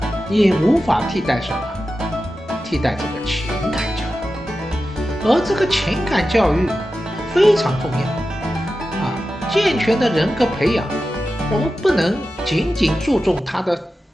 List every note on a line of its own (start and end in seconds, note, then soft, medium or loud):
0.00 0.15 A1 medium
0.00 0.24 A2 loud
0.00 0.14 E3 medium
0.00 0.10 A3 medium
0.00 0.14 A3 medium
0.00 0.08 A3 medium
0.00 0.14 C#4 loud
0.00 0.08 C#4 medium
0.00 0.11 E4 medium
0.00 0.08 E4 medium
0.00 0.13 E4 loud
0.00 0.11 C#5 medium
0.00 0.12 F#5 loud
0.00 0.11 A5 medium
0.13 0.27 C#4 soft
0.13 0.26 E4 medium
0.13 0.26 E5 medium
0.26 0.47 G1 medium
0.26 0.74 E2 medium
0.26 0.37 C#5 medium
0.39 0.50 C#5 medium
0.50 0.72 F#1 medium
0.50 0.75 E3 medium
0.50 0.60 A3 medium
0.50 0.57 A3 medium
0.50 0.75 A3 medium
0.50 0.57 C#4 medium
0.50 0.75 C#4 medium
0.50 0.60 E4 medium
0.50 0.57 E4 medium
0.50 0.76 E4 medium
0.50 0.62 A4 medium
0.50 0.60 C#5 medium
0.50 0.60 A5 loud
0.62 0.74 B4 medium
0.75 1.13 E1 loud
0.75 1.23 E2 loud
0.75 1.11 A4 medium
1.00 1.12 E3 medium
1.00 1.12 G3 medium
1.00 1.07 G3 medium
1.00 1.09 B3 medium
1.00 1.13 B3 loud
1.00 1.07 B3 medium
1.00 1.09 E4 medium
1.00 1.12 E4 loud
1.00 1.07 E4 medium
1.00 1.10 B4 medium
1.00 1.10 G5 medium
1.13 1.26 B3 soft
1.13 1.25 E4 medium
1.13 1.25 A4 medium
1.25 1.63 B1 loud
1.25 1.49 F#2 medium
1.25 1.47 D5 loud
1.49 1.74 G2 medium
1.49 1.56 G3 medium
1.49 1.59 B3 medium
1.49 1.56 B3 medium
1.49 1.59 E4 medium
1.49 1.56 E4 medium
1.49 1.59 B4 medium
1.49 1.61 D5 loud
1.49 1.59 G5 medium
1.62 1.87 E5 loud
1.74 2.12 A1 loud
1.74 2.22 A2 loud
1.88 1.98 F#5 loud
1.99 2.11 E3 medium
1.99 2.09 A3 medium
1.99 2.12 A3 medium
1.99 2.05 A3 medium
1.99 2.12 C#4 loud
1.99 2.05 C#4 medium
1.99 2.09 E4 medium
1.99 2.06 E4 medium
1.99 2.11 E4 medium
1.99 2.09 C#5 medium
1.99 2.12 F#5 medium
1.99 2.09 A5 medium
2.12 2.25 C#4 soft
2.12 2.24 E4 medium
2.12 2.35 E5 medium
2.24 2.71 E2 medium
2.24 2.62 E2 medium
2.37 2.48 C#5 medium
2.48 2.61 E3 medium
2.48 2.58 A3 medium
2.48 2.61 A3 loud
2.48 2.55 A3 medium
2.48 2.61 C#4 medium
2.48 2.55 C#4 medium
2.48 2.58 E4 medium
2.48 2.55 E4 medium
2.48 2.60 E4 loud
2.48 2.58 C#5 medium
2.48 2.72 E5 loud
2.48 2.58 A5 medium
2.61 2.74 C#4 medium
2.61 2.73 E4 medium
2.73 3.12 D2 medium
2.73 2.97 D3 loud
2.73 3.44 D5 medium
2.97 3.22 D3 medium
2.97 3.07 A3 medium
2.97 3.22 A3 loud
2.97 3.05 A3 medium
2.97 3.23 D4 loud
2.97 3.05 D4 medium
2.97 3.08 F#4 medium
2.97 3.23 F#4 loud
2.97 3.12 A4 loud
2.97 3.08 D5 medium
2.97 3.08 F#5 medium
3.11 3.35 B4 loud
3.23 3.61 A1 medium
3.23 3.70 A2 medium
3.36 3.70 A4 medium
3.47 3.60 D3 medium
3.47 3.57 A3 medium
3.47 3.60 A3 medium
3.47 3.54 A3 medium
3.47 3.61 D4 loud
3.47 3.54 D4 medium
3.47 3.57 F#4 medium
3.47 3.59 F#4 loud
3.47 3.57 D5 medium
3.47 3.56 D5 loud
3.47 3.57 F#5 medium
3.60 3.73 D4 medium
3.60 3.72 F#4 medium
3.60 3.85 E5 loud
3.73 4.11 A1 medium
3.73 4.20 A2 loud
3.73 3.78 G3 medium
3.78 3.97 A3 medium
3.86 4.20 E4 medium
3.86 3.98 F#5 loud
3.97 4.09 E3 medium
3.97 4.10 A3 loud
3.97 4.32 A3 medium
3.97 4.10 C#4 loud
3.97 4.09 E4 medium
3.97 4.10 F#5 loud
4.10 4.33 C#4 medium
4.10 4.23 C#4 soft
4.10 4.22 E4 medium
4.10 4.23 E5 loud
4.22 4.43 B1 medium
4.22 4.69 E2 medium
4.22 4.57 E4 medium
4.22 4.35 C#5 medium
4.34 4.69 C#4 medium
4.34 4.47 C#5 medium
4.47 4.68 C#2 medium
4.47 4.70 E3 medium
4.47 4.71 A3 medium
4.47 4.71 C#4 medium
4.47 4.71 E4 loud
4.47 4.72 G4 medium
4.47 4.60 A4 loud
4.59 4.71 E4 medium
4.59 4.73 B4 medium
4.71 4.90 D2 loud
4.71 4.95 D3 loud
4.71 5.06 A3 medium
4.71 5.07 A4 medium
4.96 5.17 C#2 medium
4.96 5.20 D3 loud
4.96 5.20 A3 loud
4.96 5.08 D4 medium
4.96 5.20 D4 loud
4.96 5.20 F#4 loud
5.09 5.32 D4 medium
5.09 5.21 A4 medium
5.21 5.42 B1 loud
5.21 5.68 A2 medium
5.21 5.55 A3 medium
5.21 5.34 D5 medium
5.33 5.44 D4 medium
5.33 5.59 B4 medium
5.45 5.67 A1 medium
5.45 5.69 D3 loud
5.45 5.69 A3 medium
5.45 5.56 D4 medium
5.45 5.69 D4 medium
5.45 5.70 F#4 medium
5.57 5.69 D4 medium
5.57 5.70 C#5 loud
5.69 6.08 G1 medium
5.69 6.17 G2 loud
5.69 6.05 B3 medium
5.69 6.08 D5 medium
5.82 6.17 D4 medium
5.94 6.18 D3 medium
5.94 6.19 G3 loud
5.94 6.19 B3 loud
5.94 6.29 G4 medium
5.94 6.19 G4 loud
6.06 6.41 B3 medium
6.19 6.41 C#2 medium
6.19 6.44 F#2 medium
6.19 6.54 D4 medium
6.19 6.54 F#5 loud
6.31 6.66 G3 medium
6.44 6.65 B1 medium
6.44 6.68 G2 medium
6.44 6.69 B3 medium
6.56 6.69 D4 medium
6.68 7.07 A1 loud
6.68 7.17 A2 loud
6.68 7.03 A3 medium
6.68 7.04 E5 loud
6.80 7.15 C#4 medium
6.92 7.17 E3 medium
6.92 7.18 A3 medium
6.92 7.18 C#4 loud
6.92 7.18 E4 medium
7.06 7.41 A3 medium
7.13 7.19 G4 medium
7.18 7.57 E1 medium
7.18 7.66 E2 medium
7.18 7.43 E4 medium
7.18 7.42 A4 medium
7.31 7.66 G4 medium
7.43 7.67 E3 medium
7.43 7.67 A3 medium
7.43 7.67 C#4 loud
7.43 7.92 E4 medium
7.43 7.68 E4 loud
7.43 7.55 C#5 loud
7.56 7.79 C#4 medium
7.56 7.81 E5 loud
7.68 8.06 A1 medium
7.68 8.16 A2 loud
7.68 8.03 A3 medium
7.80 8.15 C#4 medium
7.80 7.91 F#5 loud
7.92 8.17 E3 loud
7.92 8.02 A3 medium
7.92 8.17 A3 loud
7.92 8.17 C#4 loud
7.92 8.17 E4 medium
7.92 8.02 E4 medium
7.92 8.17 E4 loud
7.92 8.02 C#5 medium
7.92 8.04 F#5 loud
7.92 8.02 A5 medium
8.05 8.40 A3 medium
8.05 8.17 E5 medium
8.18 8.39 G1 medium
8.18 8.65 E2 medium
8.18 8.42 E4 medium
8.30 8.65 G4 medium
8.41 8.64 F#1 medium
8.41 8.66 E3 medium
8.41 8.52 A3 medium
8.41 8.66 A3 medium
8.41 8.67 C#4 medium
8.41 8.67 E4 medium
8.41 8.52 E4 medium
8.41 8.52 C#5 medium
8.41 8.43 F5 medium
8.41 8.54 F#5 medium
8.41 8.52 A5 medium
8.45 8.67 E4 loud
8.55 8.67 C#4 medium
8.55 8.80 G5 loud
8.67 9.05 E1 medium
8.67 9.14 E2 loud
8.67 9.02 B3 medium
8.80 9.14 E4 medium
8.80 8.91 A5 loud
8.92 9.15 E3 loud
8.92 9.16 G3 medium
8.92 9.01 B3 medium
8.92 9.16 B3 medium
8.92 9.01 E4 medium
8.92 9.16 E4 loud
8.92 9.27 G4 medium
8.92 9.01 B4 medium
8.92 9.02 G5 medium
8.92 9.04 A5 loud
9.04 9.39 B3 medium
9.04 9.16 G5 medium
9.16 9.38 C#2 medium
9.16 9.64 B2 medium
9.16 9.51 E4 medium
9.29 9.63 G3 medium
9.41 9.62 B1 medium
9.41 9.65 E3 medium
9.41 9.65 G3 medium
9.41 9.51 B3 medium
9.41 9.66 B3 medium
9.41 9.65 B3 loud
9.41 9.51 E4 medium
9.41 9.65 E4 loud
9.41 9.51 B4 medium
9.41 9.53 D5 loud
9.41 9.51 G5 medium
9.54 9.66 E4 medium
9.54 9.79 E5 loud
9.65 10.04 A1 loud
9.65 10.13 A2 loud
9.65 10.06 A3 medium
9.77 10.13 C#4 medium
9.77 9.89 F#5 loud
9.90 10.15 E3 medium
9.90 10.00 A3 medium
9.90 10.15 A3 loud
9.90 10.15 C#4 loud
9.90 10.26 E4 medium
9.90 10.00 E4 medium
9.90 10.15 E4 loud
9.90 10.00 C#5 medium
9.90 10.02 F#5 loud
9.90 10.00 A5 medium
10.04 10.38 G4 medium
10.04 10.15 E5 loud
10.15 10.54 E1 medium
10.15 10.40 B2 medium
10.15 11.27 A3 medium
10.15 10.28 C#5 medium
10.28 10.62 E4 medium
10.28 10.41 A4 medium
10.40 10.64 C#3 medium
10.40 10.49 A3 medium
10.40 10.49 E4 medium
10.40 10.65 G4 medium
10.40 10.52 B4 loud
10.40 10.50 C#5 medium
10.40 10.50 A5 loud
10.52 10.64 C#4 medium
10.52 10.65 C#5 loud
10.65 11.03 D2 medium
10.65 10.89 D3 loud
10.65 10.76 D4 medium
10.65 11.36 D5 medium
10.77 10.89 D4 medium
10.89 11.14 D3 medium
10.89 10.99 A3 medium
10.89 11.14 A3 loud
10.89 11.01 D4 medium
10.89 11.14 D4 medium
10.89 10.99 F#4 medium
10.89 11.14 F#4 loud
10.89 11.04 A4 loud
10.89 10.99 D5 medium
10.89 10.99 F#5 loud
11.02 11.13 D4 medium
11.02 11.27 B4 loud
11.14 11.53 A1 medium
11.14 11.62 A2 medium
11.14 11.38 D4 medium
11.26 11.62 A3 medium
11.26 11.63 A4 medium
11.39 11.63 D3 loud
11.39 11.48 A3 medium
11.39 11.63 A3 loud
11.39 11.51 D4 medium
11.39 11.63 D4 medium
11.39 11.48 F#4 medium
11.39 11.64 F#4 loud
11.39 11.49 D5 loud
11.39 11.49 F#5 loud
11.52 11.64 D4 medium
11.64 11.83 D2 loud
11.78 11.88 D5 medium
11.88 12.10 D2 medium
11.88 11.97 A3 medium
11.88 11.95 A3 medium
11.88 11.95 D4 medium
11.88 11.98 F#4 medium
11.88 12.01 C5 medium
11.88 11.98 D5 medium
11.88 11.98 F#5 medium
12.01 12.13 D5 medium
12.13 12.34 C#2 medium
12.13 12.25 F#4 medium
12.24 12.38 A4 medium
12.37 12.59 B1 medium
12.37 12.47 A3 medium
12.37 12.44 A3 medium
12.37 12.44 D4 medium
12.37 12.48 F#4 medium
12.37 12.51 B4 loud
12.37 12.48 D5 medium
12.37 12.48 F#5 medium
12.50 12.69 A4 medium
12.62 13.01 A1 medium
12.75 12.87 C#5 medium
12.87 12.97 A3 medium
12.87 12.94 A3 medium
12.87 12.94 C#4 medium
12.87 12.97 E4 medium
12.87 12.94 E4 medium
12.87 13.00 C5 medium
12.87 12.97 C#5 medium
12.87 12.97 A5 medium
13.01 13.12 C#5 loud
13.12 13.39 E1 medium
13.12 13.31 A4 medium
13.29 13.39 B4 medium
13.36 13.39 A3 medium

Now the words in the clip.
也无法替代什么？替代这个情感教育。而这个情感教育非常重要啊！健全的人格培养，我们不能仅仅注重他的